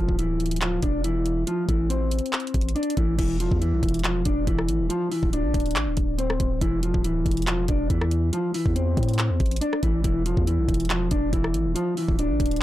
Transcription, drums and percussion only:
0.09 kick
0.19 closed hi-hat
0.40 closed hi-hat
0.46 closed hi-hat
0.51 closed hi-hat
0.56 closed hi-hat
0.62 clap, closed hi-hat
0.82 kick, closed hi-hat
1.04 closed hi-hat
1.26 closed hi-hat
1.47 closed hi-hat
1.69 kick, closed hi-hat
1.90 closed hi-hat
2.11 closed hi-hat
2.19 closed hi-hat
2.26 closed hi-hat
2.33 clap, closed hi-hat
2.40 closed hi-hat
2.47 closed hi-hat
2.54 kick, closed hi-hat
2.61 closed hi-hat
2.69 closed hi-hat
2.76 closed hi-hat
2.83 closed hi-hat
2.90 closed hi-hat
2.97 kick, closed hi-hat
3.19 kick, closed hi-hat, crash
3.40 closed hi-hat
3.51 kick
3.62 closed hi-hat
3.83 kick, closed hi-hat
3.89 closed hi-hat
3.94 closed hi-hat
3.99 closed hi-hat
4.04 clap, closed hi-hat
4.25 kick, closed hi-hat
4.47 kick, closed hi-hat
4.59 cross-stick
4.69 closed hi-hat
4.90 closed hi-hat
5.12 open hi-hat
5.23 kick
5.33 closed hi-hat
5.54 kick, closed hi-hat
5.60 closed hi-hat
5.66 closed hi-hat
5.71 closed hi-hat
5.76 clap, closed hi-hat
5.97 kick, closed hi-hat
6.19 closed hi-hat
6.30 cross-stick
6.40 kick, closed hi-hat
6.61 kick, closed hi-hat
6.83 closed hi-hat
6.94 kick
7.04 closed hi-hat
7.26 kick, closed hi-hat
7.31 closed hi-hat
7.37 closed hi-hat
7.42 closed hi-hat
7.47 clap, closed hi-hat
7.68 kick, closed hi-hat
7.90 kick, closed hi-hat
8.01 cross-stick
8.11 closed hi-hat
8.33 closed hi-hat
8.54 open hi-hat
8.66 kick
8.76 closed hi-hat
8.97 kick, closed hi-hat
9.03 closed hi-hat
9.09 closed hi-hat
9.14 closed hi-hat
9.19 clap, closed hi-hat
9.40 kick, closed hi-hat
9.46 closed hi-hat
9.51 closed hi-hat
9.56 closed hi-hat
9.61 closed hi-hat
9.73 cross-stick
9.83 kick, closed hi-hat
10.04 kick, closed hi-hat
10.26 closed hi-hat
10.37 kick
10.47 closed hi-hat
10.69 kick, closed hi-hat
10.74 closed hi-hat
10.80 closed hi-hat
10.85 closed hi-hat
10.90 clap, closed hi-hat
11.11 kick, closed hi-hat
11.33 kick, closed hi-hat
11.44 cross-stick
11.54 closed hi-hat
11.76 closed hi-hat
11.97 open hi-hat
12.09 kick
12.19 closed hi-hat
12.40 kick, closed hi-hat
12.46 closed hi-hat
12.51 closed hi-hat
12.56 closed hi-hat

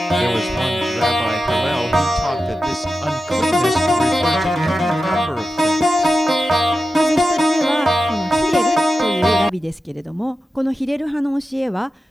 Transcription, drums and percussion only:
0.10 tabla na, tabla ge
0.56 tabla tin, tabla ge
1.02 tabla tin, tabla ge
1.25 tabla na
1.48 tabla na, tabla ge
1.71 tabla ge
1.93 tabla na, tabla ge
2.39 tabla tin, tabla ge
2.62 tabla na
2.73 tabla ke
2.84 tabla tin, tabla ge
3.07 tabla na
3.30 tabla tin, tabla ge
3.75 tabla na, tabla ge
3.98 tabla ge
4.20 tabla tin, tabla ge
4.66 tabla tin, tabla ge
4.89 tabla na
5.12 tabla tin, tabla ge
5.58 tabla na
5.81 tabla ke
6.03 tabla na
6.27 tabla na
6.50 tabla na, tabla ge
6.95 tabla na
7.18 tabla ke
7.41 tabla na
7.63 tabla na
7.86 tabla na, tabla ge
8.31 tabla na
8.53 tabla ke
8.76 tabla na
9.00 tabla na
9.22 tabla na, tabla ge

